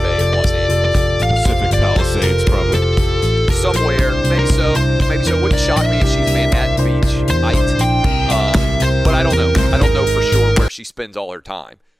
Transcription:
Already playing: picked electric bass F1, grand piano F4 G4 A4, lead electric guitar D5
0.18 picked electric bass F1, closed hi-hat
0.33 lead electric guitar D5
0.43 picked electric bass F1, grand piano F4 G4 A4, kick, closed hi-hat
0.68 picked electric bass F1, grand piano F4 G4 A4, closed hi-hat
0.85 lead electric guitar D5
0.94 picked electric bass F1, grand piano F4 G4 A4, kick, closed hi-hat
1.19 picked electric bass A1, lead electric guitar F5, closed hi-hat
1.45 picked electric bass F1, grand piano F4 G4 C5, kick, closed hi-hat
1.70 picked electric bass G1, lead electric guitar D5, closed hi-hat
1.95 picked electric bass F1, grand piano F4 G4 A4, lead electric guitar C5, kick, closed hi-hat
2.21 picked electric bass F1, lead electric guitar A#4, closed hi-hat
2.46 picked electric bass F1, grand piano F4 G4 C5, kick, closed hi-hat
2.71 picked electric bass F1, grand piano F4 G4 C5, lead electric guitar A4, closed hi-hat
2.96 picked electric bass F1, grand piano F4 G4 A4, kick, closed hi-hat
3.22 picked electric bass A1, closed hi-hat
3.47 grand piano F4 G4 A4, lead electric guitar A#4, kick, closed hi-hat
3.73 picked electric bass A#1, lead electric guitar C5, closed hi-hat
3.98 picked electric bass C2, grand piano C3 D4 E4 C5, kick, closed hi-hat
4.24 picked electric bass C2, closed hi-hat
4.39 lead electric guitar A#4
4.48 picked electric bass C2, grand piano D4 E4 C5, kick, closed hi-hat
4.74 picked electric bass C2, grand piano D4 E4 C5, lead electric guitar C5, closed hi-hat
4.99 picked electric bass C2, grand piano D4 E4 C5, lead electric guitar C5, kick, closed hi-hat
5.25 picked electric bass E2, lead electric guitar A#4, closed hi-hat
5.50 picked electric bass C2, grand piano D4 E4 A#4, lead electric guitar D5, kick, closed hi-hat
5.76 picked electric bass A#1, lead electric guitar E5, closed hi-hat
6.00 picked electric bass C2, grand piano C3 D4 E4 G4, kick, closed hi-hat
6.27 picked electric bass C2, closed hi-hat
6.51 picked electric bass C2, grand piano D4 E4 C5, kick, closed hi-hat
6.77 picked electric bass C2, grand piano D4 E4 C5, closed hi-hat
7.02 picked electric bass C2, grand piano D4 E4 D5, kick, closed hi-hat
7.28 picked electric bass E2, lead electric guitar C5, closed hi-hat
7.52 picked electric bass C2, grand piano D4 E4 C5, kick, closed hi-hat
7.78 picked electric bass A#1, lead electric guitar G5, closed hi-hat
8.03 picked electric bass C2, grand piano C3 C4 E4 A#4, kick, crash
8.29 picked electric bass C2, lead electric guitar E5, closed hi-hat
8.53 picked electric bass C2, grand piano C4 E4 G4, kick, snare, clap, closed hi-hat
8.80 picked electric bass C2, lead electric guitar C5, closed hi-hat
9.05 picked electric bass C2, grand piano C4 E4 G4, kick, closed hi-hat
9.30 picked electric bass E2, lead electric guitar A#4, closed hi-hat
9.55 picked electric bass C2, grand piano C4 E4 A#4, lead electric guitar C5, kick, snare, clap, closed hi-hat
9.69 snare, floor tom
9.81 picked electric bass G#1, grand piano G#2 D#4 G#4 A#4, lead electric guitar A#4, kick, closed hi-hat, floor tom
10.07 closed hi-hat
10.32 picked electric bass G#1, closed hi-hat
10.57 picked electric bass G#1, grand piano D#4 G#4 C5, kick, snare, clap, closed hi-hat

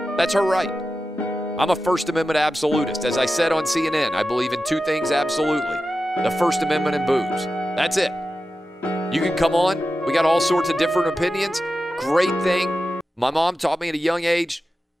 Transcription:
Already playing: grand piano G#3 B3 D#4 A#4 F#5
0.08 flugelhorn D#5
0.63 grand piano G#3 D#4 A#4 B4 F#5
1.18 grand piano G#3 D#4 A#4 B4 F#5
2.71 grand piano G#3 D#4 A#4 B4 F#5
3.10 grand piano A#3 F4 G#4 C#5 A#5, flugelhorn D#5
3.51 flugelhorn C#5
4.66 flugelhorn D#5
5.01 grand piano A#3 F4 G#4 C#5 A#5
5.43 flugelhorn F5
5.82 flugelhorn F#5
6.16 grand piano F#3 D#4 G#4 A#4 F#5
6.75 grand piano F#3 D#4 G#4 A#4 D#5
7.30 grand piano F#3 D#4 G#4 A#4 F#5
8.83 grand piano F#3 D#4 G#4 A#4 F#5
9.21 grand piano D#3 D#4 F4 F#4 C#5
9.80 grand piano D#3 D#4 F4 F#4 C#5
10.03 flugelhorn C#5
10.36 grand piano D#3 D#4 F4 F#4 C#5
10.78 flugelhorn D#5
11.16 flugelhorn G#4
11.54 flugelhorn A#4
11.92 flugelhorn C#5
12.26 grand piano F#3 C#4 F4 G#4 A#4

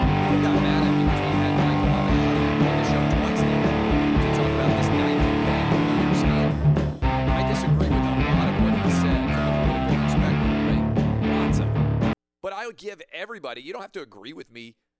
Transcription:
0.02 picked electric bass G1, kick, open hi-hat
0.06 distorted electric guitar G2 D3 G3
0.27 picked electric bass G1, distorted electric guitar G2 D3 G3, open hi-hat
0.53 picked electric bass B1, distorted electric guitar G2, snare, open hi-hat
0.58 distorted electric guitar D3 G3
0.81 distorted electric guitar G2 D3 G3, open hi-hat
1.06 picked electric bass G1, distorted electric guitar G2 D3 G3, kick, open hi-hat
1.30 picked electric bass G1, distorted electric guitar G2 D3, open hi-hat
1.34 distorted electric guitar G3
1.55 picked electric bass D2, distorted electric guitar G2, snare, open hi-hat
1.60 distorted electric guitar D3 G3
1.83 picked electric bass C#2, distorted electric guitar G2 D3 G3, kick, open hi-hat
2.08 picked electric bass D1, distorted electric guitar D2 A2 D3, kick, crash
2.24 snare
2.34 picked electric bass D1, distorted electric guitar D2 A2 D3, open hi-hat
2.60 picked electric bass D2, distorted electric guitar D2 A2 D3, snare, open hi-hat
2.86 picked electric bass D1, distorted electric guitar D2 A2 D3, open hi-hat
3.12 picked electric bass D1, distorted electric guitar D2 A2 D3, kick, open hi-hat
3.37 picked electric bass D1, distorted electric guitar D2 A2 D3, open hi-hat
3.63 picked electric bass D1, distorted electric guitar D2 A2 D3, snare, open hi-hat
3.90 picked electric bass D1, distorted electric guitar D2 A2 D3, kick, open hi-hat
4.15 picked electric bass D1, distorted electric guitar D2 A2 D3, kick, open hi-hat
4.40 picked electric bass D1, distorted electric guitar D2 A2 D3, open hi-hat
4.66 picked electric bass F#1, distorted electric guitar D2 A2 D3, snare, open hi-hat
4.92 distorted electric guitar D2 A2 D3, open hi-hat
5.17 picked electric bass D1, distorted electric guitar D2 A2 D3, kick, open hi-hat
5.44 picked electric bass D1, distorted electric guitar D2 A2 D3, open hi-hat
5.70 picked electric bass A1, distorted electric guitar D2 A2 D3, snare, open hi-hat
5.96 picked electric bass D1, distorted electric guitar D2 A2 D3, snare
6.11 snare
6.23 picked electric bass D1, distorted electric guitar D2, kick, open hi-hat
6.49 picked electric bass D1, distorted electric guitar D2, open hi-hat
6.63 picked electric bass D1, distorted electric guitar D2
6.76 snare, open hi-hat
7.02 picked electric bass C2, distorted electric guitar C3, kick, open hi-hat
7.28 picked electric bass C2, distorted electric guitar C3, kick, open hi-hat
7.53 picked electric bass C2, distorted electric guitar C3, open hi-hat
7.66 picked electric bass D1, distorted electric guitar D2
7.80 snare, open hi-hat
7.91 picked electric bass C2, distorted electric guitar C3, kick
8.05 open hi-hat
8.18 picked electric bass D2, distorted electric guitar D3, kick
8.32 picked electric bass F1, distorted electric guitar F2, kick, open hi-hat
8.45 picked electric bass G1, distorted electric guitar G2
8.58 picked electric bass A1, distorted electric guitar A2, kick, open hi-hat
8.72 picked electric bass G1, distorted electric guitar G2
8.84 picked electric bass F1, distorted electric guitar F2, snare, open hi-hat
9.11 picked electric bass C2, distorted electric guitar C3, kick, open hi-hat
9.26 picked electric bass D1, distorted electric guitar D2
9.37 open hi-hat
9.52 snare
9.63 picked electric bass C2, distorted electric guitar C3, kick, open hi-hat
9.89 picked electric bass D1, distorted electric guitar D2, snare, open hi-hat
10.16 picked electric bass G1, distorted electric guitar G2, kick, open hi-hat
10.28 picked electric bass D1, distorted electric guitar D2
10.42 picked electric bass D1, distorted electric guitar D2 A2 D3, kick, open hi-hat
10.68 picked electric bass D1, distorted electric guitar D2 A2, kick
10.95 picked electric bass D1, distorted electric guitar D2 A2, snare, open hi-hat
11.22 picked electric bass D1, distorted electric guitar D2 A2 D3
11.38 snare
11.48 picked electric bass D1, distorted electric guitar D2 A2, kick, open hi-hat
11.75 picked electric bass D1, distorted electric guitar D2 A2
12.01 picked electric bass C2, distorted electric guitar D2 A2 D3, snare, open hi-hat

